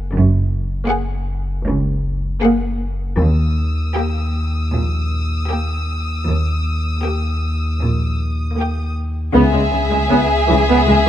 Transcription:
Already playing: F#1
0.12 F#1 F#2
0.87 A#3 G#4 F#5
1.66 C#2
2.42 A#3 G#4 F#5
3.18 D#2 D#6 E6
3.97 A#3 G4 G5
4.73 A#1 A#2
5.50 A#3 G4 G5
6.27 D#2
7.04 A#3 G4 G5
7.81 A#1 A#2
8.57 A#3 G4 G5
9.34 C#2 C#3 B3 G#4 E5
9.53 C#2 G#3
9.72 C#3
9.91 C#2 G#3
10.10 C#2 B3 C#4
10.49 C#2 C#3 E3
10.68 C#2 B3
10.88 C#2 C#3 G#3

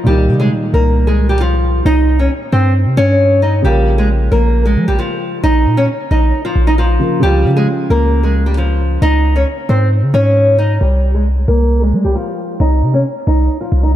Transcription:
0.03 C2 A#2 D#3 G3 G4
0.08 A#3 D#4
0.29 C3
0.40 G#3 G#4
0.74 C2 A#3 A#4
1.07 G#3 G#4
1.29 G3 G4
1.41 F3 F4
1.85 C2 D#4 D#5
2.19 C#4 C#5
2.52 G2 C4 C5
2.86 C3
2.97 G2 C#4 C#5
3.42 D#4 D#5
3.62 A#1 C#3 F3 G3 A#3 G4
3.66 F4 A#4
3.98 G#3 G#4
4.32 A#1 A#3 A#4
4.65 G#3 G#4
4.76 F3
4.88 A#1 G3 G4
4.99 F3 F4
5.44 A#1 D#4 D#5
5.66 A#2
5.77 C#4 C#5
6.11 A#1 D#4 D#5
6.45 F3 F4
6.56 A#1
6.67 D#4 D#5
6.78 F3 F4
6.99 C#3 F3 A#3 F4 A#4
7.19 C#2 C#3 F3 G4
7.24 G3 C#4 F4
7.45 C#3
7.56 G#3 G#4
7.90 C#2 A#3 A#4
8.23 G#3 G#4
8.46 G3 G4
8.57 F3 F4
9.02 C#2 D#4 D#5
9.36 C#4 C#5
9.69 G#2 C4 C5
10.03 C#3
10.14 G#2 C#4 C#5
10.58 D#4 D#5
10.81 C2 G3 G4
11.14 G#3 G#4
11.48 C2 A#3 A#4
11.82 G#3 G#4
11.93 G3
12.04 C2 G3 G4
12.15 F3 F4
12.60 C2 D#4 D#5
12.82 C3
12.94 C#4 C#5
13.27 C2 D#4 D#5
13.61 F3 F4
13.72 C2
13.83 D#4 D#5

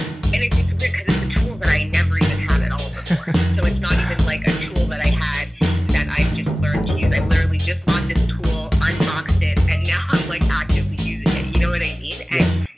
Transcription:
Already playing: G1
0.23 G1, kick, closed hi-hat
0.51 F1, kick, closed hi-hat
0.79 closed hi-hat
1.08 C2, snare, closed hi-hat
1.36 A1, kick, closed hi-hat
1.64 G1, kick, closed hi-hat
1.93 F1, closed hi-hat
2.21 G1, snare, closed hi-hat
2.50 A#1, kick, closed hi-hat
2.78 closed hi-hat
3.06 closed hi-hat
3.34 F2, snare, closed hi-hat
3.62 C2, kick, closed hi-hat
3.90 A#1, kick, closed hi-hat
4.19 A1, kick, closed hi-hat
4.47 snare, closed hi-hat
4.76 A1, kick, closed hi-hat
5.04 A#1, kick, closed hi-hat
5.32 closed hi-hat
5.61 F2, snare, closed hi-hat
5.89 D2, kick, closed hi-hat
6.17 A#1, kick, snare
6.32 A1
6.46 high tom
6.59 G1
6.74 A1, mid tom
6.89 mid tom
7.02 G1, floor tom
7.17 floor tom
7.31 F1, kick, closed hi-hat
7.59 closed hi-hat
7.87 C2, snare, closed hi-hat
8.15 A#1, kick, closed hi-hat
8.43 A1, kick, closed hi-hat
8.72 G1, kick, closed hi-hat
8.88 snare
9.00 snare, closed hi-hat
9.28 F1, kick, closed hi-hat
9.56 F1, kick, closed hi-hat
9.84 closed hi-hat
10.13 C2, snare, closed hi-hat
10.41 A1, kick, closed hi-hat
10.69 G1, kick, closed hi-hat
10.98 A1, closed hi-hat
11.26 C2, snare, closed hi-hat
11.55 A#1, kick, closed hi-hat
11.83 closed hi-hat
12.10 closed hi-hat
12.40 F2, snare, closed hi-hat

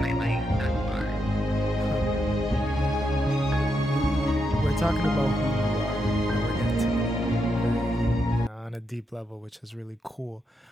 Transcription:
Already playing: A#1 A#2 F3 C#4 F4 A#4 C#5 D#5 A#5 D#6
0.00 A#2 A#3, taiko
0.25 A#2 A#4 G5
0.49 G#1 G#2 G#3 C4 D#4 G#4 C5 F5, taiko
0.76 G#3 D#4
1.00 G#3 D#4 D#5 G6
1.26 G#2 G#3
1.51 G#2
1.76 G#3
2.01 G#2 G#3, taiko
2.27 G#2 G#4
2.52 C#2 C#3 D#4 C#5 G#5, taiko
2.77 C#3 C#4
3.02 C#3 C#4
3.27 C#2 C#3 D#6
3.52 C#2 G#5 C#6 G#6
3.78 C#3
4.03 C#2 C#3, taiko
4.28 C#2 D#4 A#5
4.53 G#1 G#2 G#3 G#4 C5 D#5 C6, taiko
4.79 G#3 D#4
5.04 G#3 D#4 F5 F6
5.29 G#2 G#3 C#6
5.55 G#2 C6
5.80 G#3
6.05 G#2 G#3, taiko
6.29 G#2 G#4 G6
6.54 A#1 A#2 F3 A#3 C#4 F4 A#4 C#5 D#5, taiko
6.80 A#3 F4
7.06 A#3 F4
7.31 A#2 A#3 F5
7.56 A#2 A#5
7.81 A#3
8.07 A#2 A#3, taiko
8.32 A#2 A#4 G#5

